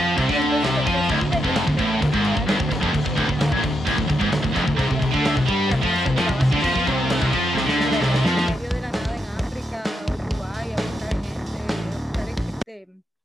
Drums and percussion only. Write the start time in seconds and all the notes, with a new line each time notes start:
0.18 kick, crash
0.29 kick
0.41 crash
0.64 snare, crash
0.87 kick, snare, crash
1.09 kick, crash
1.21 kick
1.33 kick, crash
1.44 kick
1.56 snare, crash
1.68 kick
1.79 kick, crash
2.02 kick, crash
2.14 kick
2.25 crash
2.37 kick
2.48 snare, crash
2.60 kick
2.72 kick, snare, crash
2.83 kick
2.95 kick, crash
3.06 kick
3.18 kick, crash
3.29 kick
3.41 snare, crash
3.52 kick
3.64 kick, crash
3.87 kick, crash
3.98 kick
4.10 kick, crash
4.21 kick
4.32 snare, crash
4.44 kick
4.56 kick, snare, crash
4.68 kick
4.79 kick, crash
4.91 kick
5.02 kick, crash
5.14 kick
5.25 snare, crash
5.37 kick
5.48 kick, crash
5.71 kick, crash
5.83 kick
5.95 crash
6.06 kick
6.17 snare, crash
6.29 kick
6.41 kick, snare, crash
6.52 kick
6.64 kick, crash
6.75 kick
6.87 kick, crash
7.10 snare, crash
7.22 kick
7.33 kick, crash
7.57 snare
7.69 snare
7.80 snare
7.91 snare
8.02 snare
8.14 snare
8.25 snare
8.37 snare
8.48 kick, open hi-hat
8.71 kick, open hi-hat
8.93 snare, open hi-hat
9.05 kick, snare
9.17 open hi-hat
9.39 kick, open hi-hat
9.62 open hi-hat
9.85 snare, open hi-hat
10.08 kick, open hi-hat
10.31 kick, open hi-hat
10.54 open hi-hat
10.78 snare, open hi-hat
11.00 open hi-hat
11.11 kick
11.23 open hi-hat
11.46 open hi-hat
11.69 snare, open hi-hat
11.92 open hi-hat
12.15 kick, open hi-hat
12.38 kick, open hi-hat